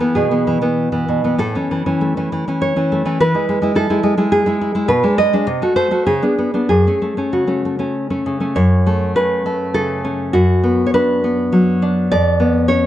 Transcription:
Already playing: A4
0.00 E3 B3
0.15 B2 G#4
0.31 E3 B3
0.47 E3
0.62 E3 B3
0.92 E3 B3
1.08 B2
1.24 E3 B3
1.38 A2 A4
1.55 E3 C#4
1.71 E3
1.86 E3 C#4
2.01 A3
2.17 E3 C#4
2.32 E3
2.48 E3 C#4
2.62 C#5
2.76 E3 C#4
2.92 A3
3.05 E3 C#4
3.20 E3 B4
3.34 G#3 E4
3.49 G#3
3.62 G#3 E4
3.75 E4 A4
3.90 G#3 E4
4.03 G#3
4.17 G#3 E4
4.32 G#4
4.46 G#3 E4
4.61 E4
4.75 G#3 E4
4.88 B2 B4
5.03 G#3 D4
5.18 G#3 D#5
5.33 G#3 D4
5.47 C3
5.62 A3 F#4
5.76 A3 C5
5.91 A3 F#4
6.07 C#3 G#4
6.22 B3 D4
6.38 B3
6.54 B3 D4
6.69 F#2 G#4
6.87 A3 C#4
7.02 A3
7.17 A3 C#4
7.33 C#3 F#4
7.47 A3 C#4
7.65 A3
7.79 A3 C#4
8.10 A3 C#4
8.26 C#3
8.40 A3 C#4
8.56 F#2 C#5
8.87 A3
9.16 C#4 B4
9.46 A3
9.74 C#3 A4
10.05 C#4
10.33 F#2 F#4
10.64 B3
10.87 C#5
10.94 D4 B4
11.24 B3
11.52 F#3
11.82 D4
12.12 F2 D5
12.40 B3
12.68 C#4 C#5

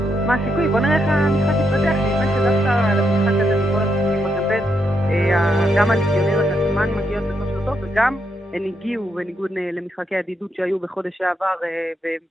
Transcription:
Already playing: G1 G3 G4 A#4 C5 D5 E5
4.60 G1 G3 G4
4.78 A#4
4.93 D5

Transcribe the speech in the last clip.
מה הסיכוי? בוא נראה איך המשחק יתפתח. נדמה שדווקא על המשחק הזה, מכל המשחקים בקמפיין, גם הליגיונרת עצמן מגיעות בכושר טוב, וגם הן הגיעו, בניגוד למשחקי הידידות שהיו בחודש שעבר,